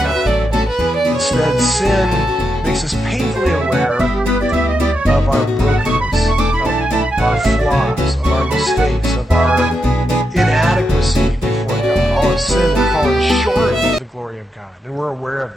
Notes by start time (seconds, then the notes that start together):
Already playing: D2 B4
0.00 F#3 A3 C#4 F#4
0.08 E5
0.15 A3 C#4 F#4
0.25 A1 D3 F#3 A3 C#4 F#4 A4 D5
0.53 D3 F#3 A3 C#4 F#4 A4
0.70 B4
0.79 E2 E3 B3 D4 G#4 B4
0.97 D5
1.05 E3 B3 D4 G#4 B4
1.16 G#4 C#5
1.21 B3 D4
1.31 B1 E3 B3 D4 G#4 B4
1.58 E3 B3 D4 G#4 B4
1.74 G#4
1.85 A1 C#3 E3 A3 C#4 F#4 A4
2.11 C#3 E3 A3 C#4 F#4 A4
2.27 A3 C#4 F#4
2.39 E1 C#3 E3 A3 C#4 F#4 A4
2.65 C#3 E3 A3 C#4 F#4 A4
2.92 A1 C#3 E3 A3 C#4 F#4 A4
3.19 C#3 E3 A3 C#4 F#4 A4
3.34 A3 C#4 F#4 C5
3.45 E2 C#3 E3 A3 C#4 F#4 A4 C#5
3.61 E5
3.72 C#3 E3 A3 C#4 F#4 A4 F#5
3.89 D5
3.99 G1 G3 B3 E4 G4 E5
4.14 G4
4.26 G3 B3 E4 G4 B4
4.41 B3 E4 G4 D5
4.52 D2 G3 B3 E4 G4 E5
4.69 D#5
4.80 G3 B3 E4 G4 D5
4.94 C#5
5.05 F#1 B2 F#3 A3 B3 D#4 F#4 A4 D#5
5.32 A1 B2 F#3 A3 B3 D#4 F#4 A4
5.47 A3 D#4 F#4
5.59 G#1 B2 F#3 A3 B3 D#4 F#4 A4
5.67 F#5
5.77 A5
5.85 F#1 B2 F#3 A3 B3 D#4 F#4 A4 C#6
6.01 B5
6.12 E1 E3 A3 D4 E4 A4 A5
6.28 C#6
6.38 E3 A3 D4 E4 A4 D6
6.53 D4 E4 A4 B5
6.65 B1 E3 A3 D4 E4 A4 A5
6.80 G#5
6.90 E3 A3 D4 E4 A4 A5
7.01 B5
7.11 G#5
7.17 A1 C#3 E3 A3 C#4 F#4 A4 F#5
7.32 F5
7.44 A1 C#3 E3 A3 C#4 F#4 A4 E5
7.59 A3 C#4 F#4 D5
7.70 B1 C#3 E3 A3 C#4 F#4 A4 C#5
7.86 A4
7.98 C#2 C#3 E3 A3 C#4 F#4 A4
8.23 D2 D3 F#3 A3 C#4 F#4 A4 C#6
8.32 D6
8.40 C#6
8.50 D3 F#3 A3 C#4 F#4 A4 B5
8.65 A3 C#4 F#4 G#5
8.77 A1 D3 F#3 A3 C#4 F#4 A4 F#5
9.04 D3 F#3 A3 C#4 F#4 A4
9.30 E2 E3 B3 D4 G#4 B4 E5
9.46 G#5
9.57 E3 B3 D4 G#4 B4
9.71 B3 D4 G#4
9.83 B1 E3 B3 D4 G#4 B4
10.09 E3 B3 D4 G#4 B4
10.36 A1 C#3 E3 A3 C#4 F#4 A4 F#5
10.52 A5
10.63 C#3 E3 A3 C#4 F#4 A4
10.77 A3 C#4 F#4
10.89 E1 C#3 E3 A3 C#4 F#4 A4
11.15 C#3 E3 A3 C#4 F#4 A4
11.42 A1 C#3 E3 A3 C#4 F#4 A4
11.68 C#3 E3 A3 C#4 F#4 A4
11.81 A3 C#4 F#4 D5
11.96 E1 C#3 E3 A3 C#4 F#4 A4
12.16 C#5
12.22 C#3 E3 A3 C#4 F#4 A4
12.48 G1 G3 B3 E4 G4 B4
12.75 G3 B3 E4 G4 A4 B4
12.90 B3 E4 G4
12.97 A4
13.01 D2 G3 B3 E4 G4
13.05 G4
13.29 G3 B3 E4 G4 A4
13.46 B4
13.56 F#1 B2 F#3 A3 B3 D#4 F#4 A4
13.75 E5
13.82 B2 F#3 A3 B3 D#4 F#4 A4
13.93 D#5